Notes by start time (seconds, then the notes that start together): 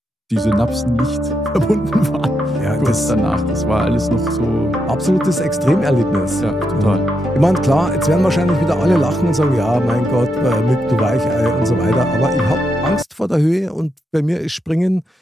0.36 D2 D3 D4
0.46 D4
0.52 percussion blips
0.68 C4
0.99 D4, percussion blips
1.11 A4
1.30 D4
1.46 percussion blips
1.61 E4
1.71 F3
1.93 D4, percussion blips
2.24 C4
2.39 percussion blips
2.55 D4
2.86 D4, percussion blips
3.18 C4
3.33 percussion blips
3.49 D4
3.80 D4, percussion blips
4.11 E4
4.27 percussion blips
4.42 D4
4.74 C4, percussion blips
5.05 D4
5.21 percussion blips
5.36 G1 G3 D4
5.68 C4, percussion blips
5.99 D4
6.15 percussion blips
6.30 D4
6.61 E4, percussion blips
6.93 D4
7.06 A#4, percussion blips
7.24 C4
7.55 D4, percussion blips
7.87 D4
8.02 percussion blips
8.18 C4
8.49 D4, percussion blips
8.80 D4
8.96 percussion blips
9.12 E4
9.43 D4, percussion blips
9.74 C4
9.89 percussion blips
10.05 D4
10.36 F1 F3 D4
10.52 percussion blips
10.68 C4
10.94 C4
10.99 D4, percussion blips
11.04 A5
11.30 D4
11.46 percussion blips
11.61 E4
11.92 D4, percussion blips
12.24 C4
12.39 percussion blips
12.55 D4
12.86 D4, percussion blips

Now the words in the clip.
die Synapsen nicht verbunden waren. ja, Kurz das danach. Das war alles noch so, absolutes Extremerlebnis. ja, total. Ich meine, klar, jetzt werden wahrscheinlich wieder alle lachen und sagen, ja, mein Gott, äh, Mick, du Weichei und so weiter. Aber ich habe Angst vor der Höhe und bei mir ist Springen